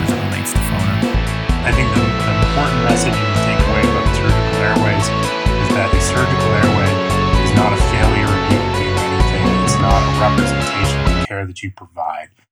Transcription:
Already playing: E4
0.08 E2 B2 E3 G#3 B3 E4, snare, closed hi-hat
0.32 E2 B2 E3 G#3 B3 E4, closed hi-hat
0.55 A1 A2 E3 A3 C#4 E4, kick, closed hi-hat
0.78 A2 E3 A3 C#4 E4, closed hi-hat
1.02 A2 E3 A3 C#4 E4, snare, closed hi-hat
1.14 A1, kick
1.26 A2 E3 A3 C#4 E4, closed hi-hat
1.48 E2 A2 E3 A3 C#4 E4, kick, closed hi-hat
1.61 snare
1.72 C#2 A2 E3 A3 C#4 E4 A4 C#5, kick, closed hi-hat
1.95 B1 A2 E3 A3 C#4 E4 A4 E5, snare, closed hi-hat
2.19 A1 A2 E3 A3 C#4 E4 B4 E5, closed hi-hat
2.42 A1 A2 E3 A3 C#4 E4 A4 B4 C#5, kick, crash
2.65 B3 A4 B4 C#5, closed hi-hat
2.89 E4 A4 B4 C#5 F#5, snare, closed hi-hat
3.11 A2 E3 A3 C#4 A4 B4 C#5 E5, closed hi-hat
3.35 A1 E4 A4 B4 C#5 E5, closed hi-hat
3.59 C#2 A2 E3 A3 C#4 A4 B4 C#5, kick, closed hi-hat
3.82 A2 E3 A3 B3 A4 B4 C#5, snare, closed hi-hat
4.06 F#1 E4 F#4 A4 B4 C#5, kick, closed hi-hat
4.29 A1 A2 E3 A3 E4 A4 B4 C#5, kick, closed hi-hat
4.51 A1 B3 A4 B4 C#5, closed hi-hat
4.75 E4 A4 B4 C#5, snare, closed hi-hat
4.99 A2 E3 A3 C#4 A4 B4 C#5, closed hi-hat
5.22 E4 A4 B4 C#5, closed hi-hat
5.44 A1 A2 E3 A3 C#4 F#4 A4 B4 C#5, kick, closed hi-hat
5.48 B4
5.68 A2 E3 A3 B3 A4 B4 C#5, snare, closed hi-hat
5.92 F#1 F#2 C#3 F#3 C#4 F#4 A4 C#5, kick, closed hi-hat
6.16 F#1 F#2, closed hi-hat
6.38 A3 F#4 A4 C#5, closed hi-hat
6.63 F#2 C#3 F#3 F#4 A4 C#5 E5, snare, closed hi-hat
6.86 C#4 F#4 A4 C#5, closed hi-hat
7.09 F#1 F#2 C#3 F#3 F#4 A4 C#5, closed hi-hat
7.32 A1 F#2 C#3 F#3 C#4 F#4 A4 B4 C#5, kick, closed hi-hat
7.36 F#4
7.55 A3 F#4 A4 C#5, snare, closed hi-hat
7.78 E1 F#2 C#3 F#3 F#4 A4 C#5, kick, snare, closed hi-hat
7.83 E4
8.02 F#1 F#2 F#4 A4 C#5, kick, closed hi-hat
8.07 F#4
8.26 F#1 A3 F#4 A4 C#5, closed hi-hat
8.49 F#2 C#3 F#3 F#4 A4 C#5, snare, closed hi-hat
8.73 C#4 F#4 A4 B4 C#5, closed hi-hat
8.95 F#2 C#3 F#3 F#4 A4 C#5, closed hi-hat
9.19 A1 F#2 C#3 F#3 C#4 F#4 A4 B4 C#5, kick, closed hi-hat
9.43 B1 A3 F#4 A4 C#5, snare
9.65 C#2 F#4 G#4 A4 C#5, mid tom
9.79 floor tom
9.89 C#2 C#3 G#3 C#4 F4 G#4 C#5, kick, crash
10.12 G#3 F4 G#4 C#5, closed hi-hat
10.35 F4 G#4 C#5 F5, snare, closed hi-hat
10.58 C#3 G#3 C#4 F4 G#4 B4 C#5 E5, closed hi-hat
10.83 C#2 F4 G#4 C#5, closed hi-hat
11.05 F2 C#3 G#3 C#4 F4 G#4 B4 C#5 E5, kick, closed hi-hat

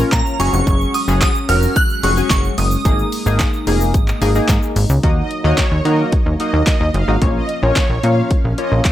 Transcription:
Already playing: F3 A#3 C#4
0.00 C#4 F4 A#4
0.12 A#2 A#5, kick, snare, clap, closed hi-hat, shaker
0.26 shaker
0.40 F#1 F#3 G#3 C#4 F#4 G#4 C#6, open hi-hat, shaker
0.53 F1 C#6, shaker
0.67 F#1, kick, closed hi-hat, shaker
0.81 shaker
0.94 D#6, open hi-hat, shaker
1.08 F#1 C#4 F#4 G#4, shaker
1.21 D#6, kick, snare, clap, closed hi-hat, shaker
1.35 shaker
1.49 F1 C#4 F#4 A#4 F6, open hi-hat, shaker
1.63 shaker
1.76 F#6, kick, closed hi-hat, shaker
1.90 shaker
2.03 F1 C#4 F#4 G#4 C#6, open hi-hat, shaker
2.17 C#4 F#4 G#4, shaker
2.30 F#1 C#6, kick, snare, clap, closed hi-hat, shaker
2.44 shaker
2.58 F#1 D#6, open hi-hat, shaker
2.71 shaker
2.85 G#1 A#3 D#4 G#4, kick, closed hi-hat, shaker
2.99 shaker
3.12 open hi-hat, shaker
3.26 G#1 A#3 D#4 G#4, shaker
3.39 kick, snare, clap, closed hi-hat, shaker
3.53 shaker
3.67 F1 A#3 D#4 G#4, open hi-hat, shaker
3.81 shaker
3.94 G#1, kick, closed hi-hat, shaker
4.08 clap, shaker
4.21 G#1 A#3 D#4 G#4, open hi-hat, shaker
4.35 A#3 D#4 G#4, shaker
4.48 G#2, kick, snare, clap, closed hi-hat, shaker
4.63 shaker
4.76 G#1, open hi-hat, shaker
4.90 C#2, shaker
5.03 D#2 F#3 A#3 D#4 F#4 D#5, kick, closed hi-hat
5.17 D#5
5.31 closed hi-hat
5.44 D#2 A#3 D#4 F#4 C#5 D#5
5.58 kick, snare, clap, closed hi-hat
5.72 D#2
5.85 D#3 A#3 D#4 F#4 A#4 D#5, closed hi-hat
6.12 kick, closed hi-hat
6.26 D#2
6.40 A#3 D#4 F#4 D#5, closed hi-hat
6.54 D#2
6.66 D#5, kick, snare, clap, closed hi-hat
6.81 D#2
6.94 F#1 F5, closed hi-hat
7.08 G#1 A#3 D#4 F#4 D#5
7.21 A#1 F3 A#3 C#4 F4 C#5, kick, closed hi-hat
7.36 D#5
7.49 closed hi-hat
7.62 A#1 A#3 C#4 F4 C#5
7.76 kick, snare, clap, closed hi-hat
7.90 A#1
8.03 A#2 A#3 C#4 F4 C#5 F5, closed hi-hat
8.31 kick, closed hi-hat
8.45 A#1
8.58 A#3 C#4 F4 C#5 D#5, closed hi-hat
8.72 A#1
8.84 F5, kick, snare, clap, closed hi-hat

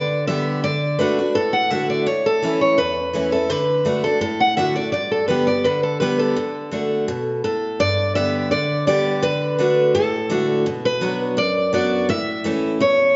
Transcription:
Already playing: D3 D5
0.27 D3 G3 B3 G4 E5
0.64 D3 D5
0.99 D3 A3 D4 F#4 B4
1.19 D4 F#4
1.35 A2 A4
1.53 F#5
1.70 D3 A3 D4 F#4 E5
1.90 D5
2.06 A2 C#5
2.26 A4
2.42 E3 A3 C#4 E4
2.61 C#5
2.78 E2 B4
3.13 E3 A3 C#4 E4
3.32 C#4 E4 A4
3.50 D3 B4
3.85 D3 A3 D4 F#4
4.04 D4 F#4 A4
4.21 A2 A4
4.40 F#5
4.57 D3 A3 D4 F#4 E5
4.76 D4 F#4 D5
4.92 G2 D5
5.11 A4
5.28 D3 G3 B3 G4 B4
5.47 B3 G4 D5
5.64 D3 B4
5.83 A4
6.00 D3 G3 B3 G4 B4
6.19 A4
6.36 D3
6.71 D3 A3 D4 F#4
7.08 B2
7.44 A2 A4
7.80 G2 D5
8.15 D3 G3 B3 G4 E5
8.51 D3 D5
8.87 D3 G3 B3 G4 D5
9.22 D3 B4
9.58 D3 A3 D4 F#4
9.94 A2 A4
10.30 D3 A3 D4 F#4
10.66 B2
10.85 B4
11.01 F#3 B3 D4 F#4
11.37 F#2 D5
11.73 F#3 B3 D4 F#4 D5
12.09 A2 E5
12.44 E3 A3 C#4 E4
12.80 E2 C#5

